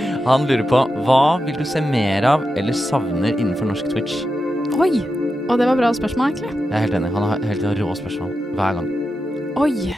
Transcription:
Already playing: ambient pad D4 F4 A4 C5
0.01 soft synth lead F5
1.03 soft synth lead G5
2.05 soft synth lead F5
2.57 soft synth lead E5
3.10 soft synth lead D5
4.10 soft synth lead C5

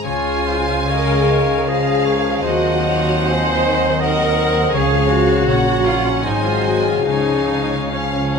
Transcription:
Already playing: harp G#3 G#4, french horn section G#3
0.03 double bass section C#2, harp C#3, cello section C#3, bassoon C#3, french horn section C#4, viola section F4, violin section C#5 G#5, oboe C#5, flute G#5
0.47 harp G#3, oboe C5, violin section F5
0.89 bassoon C#3, harp G#4, viola section A#4, oboe C#5, violin section D#5, flute F5
1.30 bassoon D#3, violin section C#5, harp C#5
1.68 bassoon F3, viola section G#4, harp G#4, violin section C5 F5, oboe D#5
2.06 harp G#3, violin section A#4, oboe C#5
2.43 double bass section D#2, harp D#3, cello section D#3, french horn section F#3 C4, viola section F#4, oboe C5, violin section C5 D#5 F#5, flute D#5
2.86 harp C4, violin section C#5
3.25 bassoon F3, harp F#4, viola section C5, violin section D#5, flute G#5
3.64 bassoon D#3, harp C5
4.00 bassoon D#3, harp F#4, viola section A#4, violin section C5 D#5 F#5, oboe D#5, flute F#5
4.38 harp C4, violin section C5
4.73 double bass section C#2, harp C#3, cello section C#3, bassoon C#3, french horn section F3 C#4, viola section G#4, oboe C#5, violin section C#5 F5, flute F5
5.09 harp F4 C#5, viola section F#4
5.46 double bass section A#1, harp A#2, cello section A#2, bassoon F#3, french horn section C#4, violin section C#5 F#5, oboe C#5, flute F#5
5.50 french horn section F#3
5.84 viola section F4, harp F#4 C#5
6.05 viola section C#4
6.23 double bass section G#1, harp G#2, cello section G#2, bassoon F#3, french horn section F#3, viola section D#4, violin section C5 D#5 G#5, oboe C5, flute G#5
6.27 french horn section C4
6.44 viola section F4
6.63 viola section F#4, harp F#4 G#4
6.84 viola section F4
7.04 double bass section C#2, cello section C#3, harp C#3, bassoon F3, french horn section F3, viola section D#4, violin section C#5 F5 G#5, flute G#5
7.08 french horn section C#4, oboe C#5
7.48 harp C#4
7.88 french horn section F3 C#4, bassoon F3, viola section C#4, harp F4, flute G#5
7.92 oboe C#5, violin section F5
8.33 harp C#5

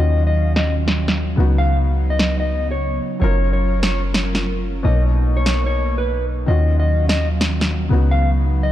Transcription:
Already playing: 808-style bass D#2, felt piano D#3 C#4 F4 F#4, analog synth pad D#3 F#3 C#4 F5, clean electric guitar D#5
0.27 clean electric guitar D#5
0.56 clean electric guitar D#5, snare
0.88 snare
1.08 snare
1.36 808-style bass C#2, felt piano C#3 B3 D#4, analog synth pad C#3 B3 D#4
1.40 felt piano F#4
1.58 clean electric guitar F5
2.10 clean electric guitar D#5
2.19 snare
2.40 clean electric guitar D#5
2.71 clean electric guitar C#5
3.20 808-style bass F#1, felt piano F#3 C#4 F4 A#4, analog synth pad F#3 C#4 F4 A#4, clean electric guitar C#5
3.53 clean electric guitar C#5
3.83 clean electric guitar C#5, snare
4.14 snare
4.35 snare
4.83 808-style bass B1, felt piano B2 A#3 D#4, analog synth pad A#3 D#4, clean electric guitar D#5
4.87 felt piano C#5
5.37 clean electric guitar C#5
5.46 snare
5.66 clean electric guitar C#5
5.98 clean electric guitar B4
6.46 808-style bass D#2, felt piano D#3 C#4 F4 F#4, analog synth pad D#3 F#3 C#4 F5, clean electric guitar D#5
6.80 clean electric guitar D#5
7.09 clean electric guitar D#5, snare
7.41 snare
7.61 snare
7.89 808-style bass C#2, felt piano C#3 B3 D#4 F#4, analog synth pad C#3 B3 D#4
8.11 clean electric guitar F5
8.63 clean electric guitar D#5

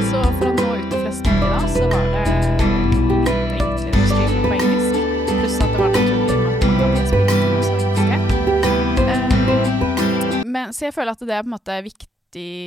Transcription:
Already playing: upright bass A1, steel-string acoustic guitar A2 E3 G3 C4 G4
0.24 upright bass E2, kick, shaker
0.41 nylon-string guitar G4, shaker
0.58 steel-string acoustic guitar E3 G3 C4 G4, nylon-string guitar B4, cross-stick, shaker
0.91 steel-string acoustic guitar G3 C4 G4, nylon-string guitar C5, shaker
1.25 upright bass E1, steel-string acoustic guitar E2 B2 E3 G3 D4 E4, kick, shaker
1.42 nylon-string guitar D5
1.59 steel-string acoustic guitar E3 G3 D4 E4, shaker
1.75 upright bass E1, nylon-string guitar B4, shaker
1.91 steel-string acoustic guitar E3 G3 D4 E4, cross-stick, shaker
2.25 upright bass E1, steel-string acoustic guitar E3 G3 D4 E4, shaker
2.42 shaker
2.59 steel-string acoustic guitar E2 B2 E3 G3 D4 E4, nylon-string guitar A4, kick, shaker
2.92 upright bass B1, kick, shaker
3.10 nylon-string guitar G4
3.25 steel-string acoustic guitar E3 G3 D4 E4, nylon-string guitar B4, cross-stick, shaker
3.60 nylon-string guitar D5, kick, shaker
3.77 shaker
3.93 upright bass G1, steel-string acoustic guitar G3 B3 D4 A4, string section G4 D5 A5 B5, kick, crash
4.10 nylon-string guitar D5
4.26 steel-string acoustic guitar B3 D4 A4, shaker
4.43 upright bass D2, nylon-string guitar B4
4.59 steel-string acoustic guitar G3 B3 D4 A4, cross-stick, tambourine, shaker
4.94 steel-string acoustic guitar B3 D4 A4, shaker
5.27 steel-string acoustic guitar G3 B3 D4 A4, nylon-string guitar A4, shaker
5.44 cross-stick
5.61 upright bass A1, steel-string acoustic guitar B3 D4 A4, kick, shaker
5.78 nylon-string guitar G4
5.94 steel-string acoustic guitar G3 B3 D4 A4, nylon-string guitar B4, cross-stick, tambourine, shaker
6.28 upright bass B1, nylon-string guitar D5, shaker
6.61 upright bass C2, steel-string acoustic guitar C3 E3 G3 B3 G4, string section E5 G5, kick, shaker
6.79 nylon-string guitar C5
6.95 steel-string acoustic guitar G3 B3 G4, shaker
7.12 upright bass G2, nylon-string guitar B4
7.28 steel-string acoustic guitar C3 E3 G3 B3 G4, cross-stick, tambourine, shaker
7.62 steel-string acoustic guitar G3 B3 G4, shaker
7.79 shaker
7.95 steel-string acoustic guitar E3 G3 B3 G4, nylon-string guitar A4, shaker
8.29 upright bass D2, steel-string acoustic guitar G3 B3 G4, kick, shaker
8.47 nylon-string guitar G4
8.63 steel-string acoustic guitar C3 E3 G3 B3 G4, nylon-string guitar B4, cross-stick, tambourine, shaker
8.97 upright bass G1, nylon-string guitar C5, kick, shaker
9.14 shaker
9.30 upright bass A1, steel-string acoustic guitar A2 E3 G3 C4 G4, string section G5 A5, kick, shaker
9.48 nylon-string guitar C5
9.64 steel-string acoustic guitar G3 C4 G4, shaker
9.81 upright bass E2, nylon-string guitar B4
9.97 steel-string acoustic guitar A2 E3 G3 C4 G4, cross-stick, tambourine, shaker
10.31 steel-string acoustic guitar G3 C4 G4, shaker

